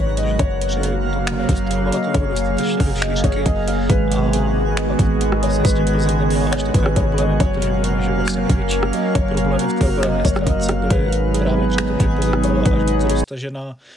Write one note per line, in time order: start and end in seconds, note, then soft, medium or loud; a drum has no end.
0.00 0.38 G#1 loud
0.00 0.36 D#3 medium
0.00 0.35 F#3 medium
0.00 0.36 G#3 medium
0.00 0.36 B3 medium
0.00 2.10 F#4 medium
0.00 0.17 C#5 medium
0.00 0.36 F#5 medium
0.00 0.38 A#5 medium
0.17 0.38 D#5 medium
0.17 closed hi-hat medium
0.39 1.45 F#1 loud
0.39 3.86 C#3 medium
0.39 3.86 F#3 medium
0.39 3.86 A#3 medium
0.39 3.86 F#4 medium
0.39 0.81 C#5 loud
0.39 3.86 F5 medium
0.39 kick loud
0.39 closed hi-hat medium
0.61 closed hi-hat medium
0.83 closed hi-hat medium
1.27 finger snap loud
1.27 closed hi-hat medium
1.49 1.91 F#1 loud
1.49 kick medium
1.49 closed hi-hat medium
1.71 closed hi-hat medium
1.92 2.14 D#5 medium
1.92 closed hi-hat medium
2.14 2.57 F#1 loud
2.14 3.88 G#4 medium
2.14 2.55 C#5 loud
2.14 kick loud
2.14 closed hi-hat medium
2.36 closed hi-hat medium
2.58 closed hi-hat medium
2.80 3.22 F#1 loud
2.80 kick medium
2.80 open hi-hat medium
3.01 3.22 D#5 medium
3.01 finger snap loud
3.01 closed hi-hat medium
3.24 3.45 F#1 loud
3.24 3.45 C#5 medium
3.24 kick loud
3.24 closed hi-hat medium
3.46 3.88 F#1 loud
3.46 3.67 D#5 medium
3.46 kick medium
3.46 closed hi-hat medium
3.68 3.89 F5 medium
3.68 closed hi-hat medium
3.89 4.95 G#1 loud
3.89 7.36 D#3 medium
3.89 7.36 G#3 medium
3.89 4.76 G#3 loud
3.89 7.36 B3 medium
3.89 7.36 F#4 medium
3.89 7.36 G#4 medium
3.89 4.31 B4 loud
3.89 7.36 F#5 medium
3.89 kick loud
3.89 closed hi-hat medium
4.12 closed hi-hat medium
4.33 5.64 G#4 medium
4.33 closed hi-hat medium
4.77 5.42 G#3 medium
4.77 finger snap loud
4.77 closed hi-hat medium
4.99 5.62 G#1 loud
4.99 5.20 B3 medium
4.99 kick loud
4.99 closed hi-hat medium
5.21 6.52 B3 medium
5.21 closed hi-hat medium
5.32 cross-stick medium
5.43 5.63 G#3 medium
5.43 5.64 C#5 medium
5.43 closed hi-hat medium
5.64 6.70 G#1 loud
5.64 6.51 G#3 loud
5.64 6.05 B4 loud
5.64 kick loud
5.64 closed hi-hat medium
5.87 closed hi-hat medium
6.09 7.40 G#4 medium
6.09 closed hi-hat medium
6.30 open hi-hat medium
6.52 7.17 G#3 medium
6.52 6.73 C#5 medium
6.52 finger snap loud
6.52 closed hi-hat medium
6.74 6.95 G#1 loud
6.74 6.95 B3 medium
6.74 6.95 B4 medium
6.74 kick loud
6.74 closed hi-hat medium
6.86 cross-stick medium
6.96 7.38 G#1 loud
6.96 7.40 B3 medium
6.96 7.17 C#5 medium
6.96 kick medium
6.96 closed hi-hat medium
7.18 7.40 G#3 medium
7.18 7.39 D#5 medium
7.18 closed hi-hat medium
7.40 8.46 F#1 loud
7.40 13.24 F#3 medium
7.40 8.26 F#3 loud
7.40 10.87 A#3 medium
7.40 10.87 C#4 medium
7.40 10.87 F#4 medium
7.40 10.87 A#4 medium
7.40 7.81 C#5 loud
7.40 10.87 F5 medium
7.40 kick loud
7.40 closed hi-hat medium
7.62 closed hi-hat medium
7.84 9.15 F#4 medium
7.84 closed hi-hat medium
8.27 8.92 F#3 medium
8.27 finger snap loud
8.27 closed hi-hat medium
8.49 8.92 F#1 loud
8.49 8.70 A#3 medium
8.49 kick loud
8.49 closed hi-hat medium
8.71 10.03 A#3 medium
8.71 closed hi-hat medium
8.83 cross-stick loud
8.93 9.14 F#3 medium
8.93 9.14 D#5 medium
8.93 closed hi-hat medium
9.15 9.57 F#1 loud
9.15 9.56 C#5 loud
9.15 kick loud
9.15 closed hi-hat medium
9.37 closed hi-hat medium
9.59 10.90 F#4 loud
9.59 closed hi-hat medium
9.81 10.23 F#1 loud
9.81 kick medium
9.81 open hi-hat medium
10.02 10.67 F#3 medium
10.02 10.23 D#5 medium
10.02 finger snap loud
10.02 closed hi-hat medium
10.25 10.46 F#1 loud
10.25 10.45 A#3 medium
10.25 10.46 C#5 medium
10.25 kick loud
10.25 closed hi-hat medium
10.36 cross-stick medium
10.47 10.89 F#1 loud
10.47 10.90 A#3 medium
10.47 10.68 D#5 medium
10.47 kick medium
10.47 closed hi-hat medium
10.68 10.90 F#3 medium
10.68 10.89 F5 medium
10.68 cross-stick medium
10.68 closed hi-hat medium
10.90 11.96 G#1 loud
10.90 11.77 G#3 loud
10.90 13.24 B3 medium
10.90 13.24 D#4 medium
10.90 13.24 G#4 medium
10.90 12.64 B4 medium
10.90 11.32 B4 loud
10.90 13.24 F#5 medium
10.90 kick loud
10.90 closed hi-hat medium
11.12 closed hi-hat medium
11.34 12.65 G#4 medium
11.34 closed hi-hat medium
11.78 12.43 G#3 medium
11.78 finger snap loud
11.78 closed hi-hat medium
12.00 12.63 G#1 loud
12.00 12.21 B3 medium
12.00 kick medium
12.00 closed hi-hat medium
12.22 13.24 B3 medium
12.22 closed hi-hat medium
12.33 cross-stick loud
12.44 12.64 G#3 medium
12.44 12.65 C#5 medium
12.44 closed hi-hat medium
12.65 13.24 G#1 loud
12.65 13.24 G#3 loud
12.65 13.06 B4 loud
12.65 13.24 C#5 medium
12.65 kick loud
12.65 closed hi-hat medium
12.88 closed hi-hat medium
13.10 13.24 G#4 medium
13.10 closed hi-hat medium